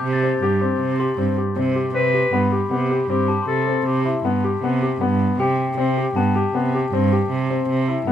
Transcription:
0.00 0.40 C3 medium
0.00 0.19 G4 medium
0.00 1.53 G4 medium
0.00 0.19 A5 medium
0.00 0.21 D6 soft
0.00 0.32 G6 soft
0.13 0.44 A6 soft
0.23 0.40 C4 medium
0.42 0.78 G2 medium
0.42 0.59 G4 medium
0.61 0.95 C4 medium
0.80 1.16 C3 medium
0.99 1.16 G4 medium
0.99 2.10 C6 soft
1.18 1.37 G2 medium
1.18 1.35 C4 medium
1.37 1.54 G4 medium
1.56 1.93 C3 medium
1.56 1.73 C4 medium
1.75 1.93 G4 medium
1.94 2.31 C3 medium
1.94 2.12 C4 medium
1.94 2.48 B4 medium
2.14 2.31 G4 medium
2.33 2.69 G2 medium
2.33 2.50 B3 medium
2.33 3.48 B5 medium
2.52 2.69 G4 medium
2.71 3.08 C3 medium
2.71 2.88 B3 medium
2.71 3.07 G4 medium
2.91 3.08 G4 medium
3.09 3.46 G2 medium
3.09 3.27 C4 medium
3.09 3.45 G4 medium
3.28 3.63 G4 medium
3.28 4.43 A5 medium
3.43 4.55 C6 soft
3.47 3.84 C3 medium
3.47 3.83 A4 medium
3.67 4.01 C4 medium
3.86 4.22 C3 medium
3.86 4.22 G4 medium
4.05 4.22 E4 medium
4.24 4.61 G2 medium
4.24 4.42 B3 medium
4.44 4.61 G4 medium
4.62 4.99 C3 medium
4.62 4.80 B3 medium
4.82 4.99 G4 medium
5.01 5.37 G2 medium
5.01 5.35 B3 medium
5.39 5.76 C3 medium
5.39 5.73 G4 medium
5.39 6.54 G5 medium
5.78 6.14 C3 medium
5.78 5.95 C4 medium
5.97 6.14 G4 medium
6.16 6.52 G2 medium
6.16 6.33 B3 medium
6.16 7.30 A5 medium
6.35 6.52 G4 medium
6.54 6.90 C3 medium
6.54 6.71 B3 medium
6.74 6.91 G4 medium
6.93 7.29 G2 medium
6.93 7.10 C4 medium
7.12 7.46 G4 medium
7.31 7.67 C3 medium
7.50 7.84 C4 medium
7.69 8.05 C3 medium
7.88 8.05 E4 medium
8.07 8.12 G2 medium
8.07 8.12 B3 medium

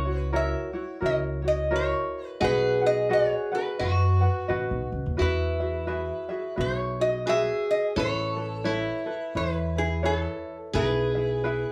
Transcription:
0.00 0.54 C#2 medium
0.00 2.49 F#4 medium
0.00 0.20 C#5 medium
0.05 0.32 E4 soft
0.05 0.32 F#4 soft
0.05 0.32 C#5 soft
0.20 0.36 B4 medium
0.33 0.73 E4 medium
0.33 0.74 F#4 medium
0.33 0.73 A#4 medium
0.33 0.72 C#5 medium
0.33 1.00 E5 medium
0.73 1.01 E4 medium
0.73 1.00 F#4 soft
0.73 1.00 C#5 medium
1.01 1.92 C#2 medium
1.01 1.43 E4 medium
1.01 1.43 F#4 medium
1.01 1.42 A#4 medium
1.01 1.41 C#5 medium
1.06 1.17 D#5 medium
1.42 1.70 E4 soft
1.42 1.70 F#4 soft
1.42 1.70 C#5 medium
1.48 1.74 D#5 medium
1.71 2.41 E4 medium
1.71 2.40 F#4 medium
1.71 2.40 A#4 medium
1.71 2.41 C#5 medium
1.76 2.28 C#5 medium
2.28 2.44 B4 medium
2.40 3.31 B1 medium
2.40 2.82 F#4 medium
2.40 3.79 G#4 loud
2.40 2.81 B4 medium
2.40 2.82 D#5 medium
2.40 2.80 F#5 medium
2.44 2.86 B4 medium
2.81 3.09 F#4 soft
2.81 3.09 B4 soft
2.81 3.10 F#5 soft
2.86 3.13 D#5 medium
3.09 3.52 F#4 medium
3.09 3.51 B4 medium
3.09 3.51 D#5 medium
3.09 3.50 F#5 medium
3.13 3.54 C#5 medium
3.52 3.78 F#4 soft
3.52 3.79 B4 soft
3.52 4.46 B4 medium
3.52 3.79 F#5 medium
3.79 4.25 F#2 medium
3.79 4.21 F#4 medium
3.79 4.87 F#4 medium
3.79 4.21 B4 medium
3.79 4.21 D#5 medium
3.79 4.20 F#5 medium
4.21 4.47 F#4 soft
4.21 4.48 B4 soft
4.21 4.49 F#5 soft
4.48 4.68 A1 medium
4.48 5.17 F#4 medium
4.48 5.17 B4 medium
4.48 5.16 D#5 medium
4.48 5.18 F#5 medium
4.71 4.89 B1 medium
4.92 5.04 C#2 medium
5.06 5.18 D#2 medium
5.17 6.10 E2 medium
5.17 7.33 E4 medium
5.17 5.60 F#4 medium
5.17 5.60 G#4 medium
5.17 5.59 B4 medium
5.17 5.59 E5 medium
5.22 6.60 B4 medium
5.60 5.86 F#4 soft
5.60 5.87 G#4 soft
5.60 5.87 E5 soft
5.87 6.29 F#4 medium
5.87 6.29 G#4 medium
5.87 6.29 B4 medium
5.87 6.28 E5 medium
6.29 6.56 F#4 soft
6.29 6.56 G#4 medium
6.29 6.57 E5 medium
6.56 7.48 B1 medium
6.56 6.99 F#4 medium
6.56 6.99 G#4 medium
6.56 6.98 B4 medium
6.56 6.99 E5 medium
6.61 7.02 C#5 medium
7.00 7.25 F#4 soft
7.00 7.26 G#4 soft
7.00 7.26 D#5 medium
7.26 7.96 F#4 medium
7.26 7.92 G#4 loud
7.26 7.96 G#4 medium
7.26 7.97 B4 medium
7.26 7.70 E5 medium
7.71 7.98 D#5 medium
7.96 8.87 A1 medium
7.96 8.37 E4 medium
7.96 8.68 A4 loud
7.96 8.35 A4 medium
7.96 8.36 B4 medium
7.96 8.36 C#5 medium
7.96 9.37 C#5 medium
8.36 8.63 E4 soft
8.36 8.64 A4 soft
8.36 8.64 B4 soft
8.64 9.07 E4 medium
8.64 10.80 E4 medium
8.64 9.05 A4 medium
8.64 9.05 B4 medium
8.64 9.06 C#5 medium
9.06 9.34 E4 soft
9.06 9.34 A4 medium
9.06 9.35 B4 medium
9.35 10.25 E2 medium
9.35 9.77 E4 medium
9.35 9.78 A4 medium
9.35 9.76 B4 medium
9.35 9.79 B4 medium
9.35 9.77 C#5 soft
9.77 10.03 E4 soft
9.77 10.05 G#4 medium
9.77 10.03 B4 soft
10.03 10.73 E4 medium
10.03 10.74 A4 medium
10.03 10.57 A4 medium
10.03 10.74 B4 medium
10.03 10.73 C#5 medium
10.73 11.64 B1 medium
10.73 11.15 E4 medium
10.73 11.71 G#4 loud
10.73 11.15 G#4 medium
10.73 11.16 B4 medium
10.73 11.71 B4 medium
10.73 11.14 E5 medium
11.15 11.43 E4 soft
11.15 11.43 G#4 soft
11.15 11.43 E5 medium
11.44 11.71 E4 medium
11.44 11.71 G#4 medium
11.44 11.71 B4 medium
11.44 11.71 E5 medium

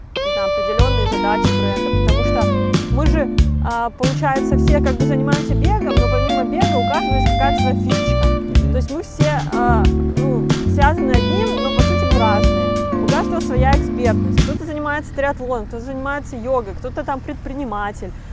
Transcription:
0.17 0.81 D5 medium
0.79 1.06 G1 medium
0.79 1.04 B4 medium
0.79 kick medium
0.79 closed hi-hat medium
1.06 1.12 A4 soft
1.11 1.67 G3 medium
1.11 1.67 B3 medium
1.11 1.68 D4 medium
1.11 1.68 F4 medium
1.11 1.45 A#4 medium
1.11 closed hi-hat soft
1.44 1.70 G2 medium
1.44 2.05 B4 medium
1.44 snare medium
1.44 closed hi-hat medium
1.76 2.18 A3 medium
1.76 2.18 B3 soft
1.76 2.18 D4 soft
1.76 2.19 F4 medium
1.76 closed hi-hat medium
1.93 2.32 G1 medium
2.08 2.56 D5 medium
2.08 kick medium
2.08 closed hi-hat medium
2.25 2.95 A3 medium
2.25 2.95 B3 medium
2.25 2.95 D4 medium
2.25 2.95 F4 medium
2.41 2.81 G2 medium
2.41 closed hi-hat medium
2.56 2.70 C5 medium
2.73 snare medium
2.73 closed hi-hat medium
2.90 3.17 B1 medium
3.06 3.38 A3 medium
3.06 3.38 B3 medium
3.06 3.38 D4 medium
3.06 3.39 F4 medium
3.06 kick medium
3.06 closed hi-hat soft
3.38 3.65 D2 medium
3.38 kick medium
3.38 closed hi-hat medium
3.70 closed hi-hat soft
4.03 4.29 D3 medium
4.03 snare medium
4.03 closed hi-hat medium
4.35 4.91 A3 medium
4.35 4.91 C4 medium
4.35 4.91 E4 medium
4.35 4.91 F#4 medium
4.35 closed hi-hat medium
4.52 4.91 D2 medium
4.67 kick medium
4.67 closed hi-hat medium
4.85 snare soft
5.00 5.40 D3 medium
5.00 5.69 A3 medium
5.00 5.70 C4 medium
5.00 5.70 E4 medium
5.00 5.70 A4 medium
5.00 closed hi-hat medium
5.32 snare medium
5.32 closed hi-hat medium
5.49 5.75 A1 medium
5.65 kick medium
5.65 closed hi-hat soft
5.81 5.97 A3 medium
5.81 5.97 C4 medium
5.81 5.97 E4 medium
5.81 5.97 F#4 medium
5.91 5.97 C#5 medium
5.97 6.23 G1 medium
5.97 6.27 D5 medium
5.97 kick medium
5.97 closed hi-hat medium
6.29 6.85 A3 medium
6.29 6.85 B3 medium
6.29 6.85 D4 medium
6.29 6.85 F4 medium
6.29 6.38 F5 medium
6.29 closed hi-hat soft
6.61 6.88 G2 medium
6.61 6.94 F5 medium
6.61 snare medium
6.61 closed hi-hat medium
6.94 7.36 A3 medium
6.94 7.36 B3 medium
6.94 7.36 D4 soft
6.94 7.36 G4 medium
6.94 7.26 G5 medium
6.94 closed hi-hat medium
7.11 7.50 G1 medium
7.26 7.58 F5 medium
7.26 kick medium
7.26 closed hi-hat medium
7.42 8.12 A3 medium
7.42 8.12 B3 medium
7.42 8.12 D4 medium
7.42 8.12 F4 medium
7.58 7.99 G2 medium
7.58 7.67 G5 medium
7.58 closed hi-hat medium
7.91 8.36 D5 medium
7.91 snare medium
7.91 closed hi-hat medium
8.07 8.34 B1 medium
8.23 8.55 A3 medium
8.23 8.55 B3 soft
8.23 8.55 D4 soft
8.23 8.56 F4 medium
8.23 kick medium
8.23 closed hi-hat medium
8.55 8.82 D2 medium
8.55 kick medium
8.55 closed hi-hat medium
8.88 closed hi-hat soft
9.20 9.46 D3 medium
9.20 snare medium
9.20 closed hi-hat medium
9.38 snare soft
9.52 10.08 A3 medium
9.52 10.08 C4 medium
9.52 10.08 E4 medium
9.52 10.09 F#4 loud
9.52 closed hi-hat medium
9.69 10.08 D2 medium
9.85 kick medium
9.85 closed hi-hat medium
10.17 10.57 D3 medium
10.17 10.87 A3 medium
10.17 10.87 C4 medium
10.17 10.87 E4 medium
10.17 10.87 F#4 medium
10.17 closed hi-hat soft
10.50 snare medium
10.50 closed hi-hat medium
10.66 10.92 F#2 medium
10.82 kick medium
10.82 closed hi-hat soft
10.97 11.12 A3 medium
10.97 11.14 C4 medium
10.97 11.14 E4 medium
10.97 11.14 F#4 medium
11.13 11.41 G2 medium
11.13 11.97 A3 medium
11.13 11.98 B3 soft
11.13 11.98 D4 medium
11.13 11.98 F4 medium
11.13 11.58 B4 medium
11.13 kick medium
11.13 closed hi-hat medium
11.47 closed hi-hat medium
11.58 11.79 C#5 medium
11.79 12.05 F2 medium
11.79 12.09 D5 medium
11.79 kick medium
11.79 snare medium
11.79 closed hi-hat medium
12.11 13.59 G2 medium
12.11 12.80 A3 medium
12.11 12.80 B3 medium
12.11 12.81 D4 medium
12.11 12.81 F4 medium
12.11 12.97 D5 medium
12.11 kick medium
12.11 closed hi-hat medium
12.44 kick medium
12.44 closed hi-hat medium
12.76 closed hi-hat medium
12.92 13.62 A3 medium
12.92 13.62 B3 medium
12.92 13.62 D4 medium
12.92 13.62 F4 medium
12.97 13.37 C5 medium
13.08 snare medium
13.08 closed hi-hat medium
13.40 closed hi-hat medium
13.57 13.83 D2 medium
13.72 14.56 A3 medium
13.72 14.56 B3 medium
13.72 14.57 D4 medium
13.72 14.57 F4 medium
13.72 kick loud
13.72 closed hi-hat medium
14.05 14.57 G2 medium
14.05 closed hi-hat medium
14.38 kick medium
14.38 snare medium
14.38 closed hi-hat medium

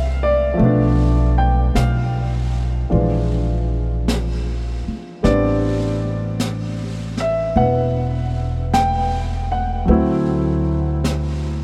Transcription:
0.00 0.55 C2 medium
0.00 0.60 E3 soft
0.00 0.58 G3 soft
0.00 0.56 A3 soft
0.00 0.58 C4 soft
0.00 0.59 D4 soft
0.00 0.25 E5 medium
0.00 0.61 F5 medium
0.00 0.61 G5 medium
0.23 1.35 D5 medium
0.54 2.88 F3 medium
0.54 2.90 A3 soft
0.54 brush sweep soft
0.59 1.71 B1 medium
0.59 2.92 B3 medium
0.65 2.89 D4 medium
1.38 1.76 G5 medium
1.75 2.87 B1 medium
1.75 4.04 F5 medium
1.75 brush sweep soft
1.75 snare soft
1.75 hi-hat pedal soft
2.90 4.84 A#1 medium
2.90 5.24 E3 soft
2.90 5.24 F3 soft
2.90 5.24 G#3 soft
2.90 5.24 D4 soft
2.90 brush sweep soft
4.08 brush sweep soft
4.08 snare soft
4.08 hi-hat pedal soft
4.88 muted upright bass stroke soft
5.23 7.53 A1 medium
5.23 9.88 G3 soft
5.23 7.54 B3 soft
5.23 9.88 C4 soft
5.23 9.89 D4 medium
5.23 6.36 D5 medium
5.23 brush sweep soft
5.23 snare soft
6.40 brush sweep soft
6.40 snare soft
6.40 hi-hat pedal medium
7.17 7.54 E5 medium
7.17 snare soft
7.56 9.84 E1 medium
7.56 9.88 B3 soft
7.56 8.76 F#5 medium
7.56 brush sweep soft
8.74 9.48 G5 medium
8.74 brush sweep soft
8.74 snare soft
8.74 hi-hat pedal soft
9.52 11.63 F#5 medium
9.85 11.63 D2 medium
9.85 11.63 F#3 medium
9.85 11.63 A3 soft
9.85 11.63 C4 soft
9.85 brush sweep soft
9.91 11.63 E4 medium
11.04 brush sweep soft
11.04 snare soft
11.04 hi-hat pedal soft

